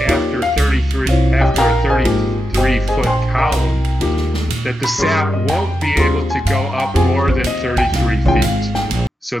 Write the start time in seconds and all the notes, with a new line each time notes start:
0.07 D#2 F3 A#3 D#4 G4 C#5, ride
0.42 F5, ride
0.56 C#2, hi-hat pedal, ride
0.90 ride
1.06 C2 C5 F5, ride
1.10 F4 C#5
1.41 G4 C#5 D#5 G5
1.54 A#1 A#5, hi-hat pedal, ride
1.58 A#4 F5 G5
1.90 G#4 C5 D#5 G#5
2.04 G#1 F3 A#3 D#4 G4, ride
2.53 G1, hi-hat pedal, ride
2.57 G4 C5 D#5 G5
2.87 G#4 C5 D#5 G#5, ride
3.02 A#1, ride
3.06 C5 G5 G#5 C6
3.38 A#4 D#5 G5 A#5
3.51 C2, hi-hat pedal, ride
3.85 ride
4.00 D#2 F3 A#3 D#4 G4, ride
4.17 snare
4.34 snare
4.49 A#2, hi-hat pedal, ride
4.83 B5, ride
4.98 G2 C#4 G4 G#4 A#4 C6
5.29 D5
5.34 D#5
5.48 F2 G5, hi-hat pedal, ride
5.81 A#5, ride
5.96 D#2 G3 C4 F4 G#4 C6, ride
6.30 G#5
6.45 G2 F5, hi-hat pedal, ride
6.78 G5, ride
6.94 F2 C4 F4 G4 G#4 G#5, ride
7.28 C5, kick
7.43 D#2 D#5, hi-hat pedal, ride
7.77 G5, kick, ride
7.92 C2 F5, snare, ride
8.25 D#3 G#3 C#4 F4 G5, kick
8.41 G#1 F5, hi-hat pedal, ride
8.75 G5, snare
8.90 A#1, ride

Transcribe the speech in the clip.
after 33 after a 33 foot column that the sap won't be able to go up more than 33 feet. So